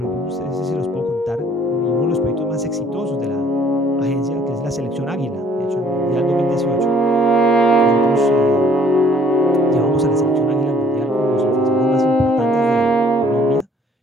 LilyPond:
<<
  \new Staff \with { instrumentName = "French horn" } { \time 6/8 \key des \major \tempo 4. = 45 ges'4 bes'8 f'4 ees'8 | des'2~ des'8 r8 | r4. des'8 ees'8 f'8 | ges'4. aes'8 ges'8 f'8 |
ees'2~ ees'8 r8 | }
  \new Staff \with { instrumentName = "French horn" } { \time 6/8 \key des \major bes4 r8 c'4. | aes4. aes8 bes8 aes8 | f'2. | ees'2. |
ges'4 r8 f'4. | }
  \new Staff \with { instrumentName = "French horn" } { \clef bass \time 6/8 \key des \major ges4 r8 ees4. | f2~ f8 ges8 | f4 bes4. aes8 | ges4 f8 ees4 r8 |
aes8 c'4 bes4 aes8 | }
  \new Staff \with { instrumentName = "French horn" } { \clef bass \time 6/8 \key des \major ges,4 r8 aes,4. | des2~ des8 r8 | des2.~ | des2. |
c4 r8 des4. | }
>>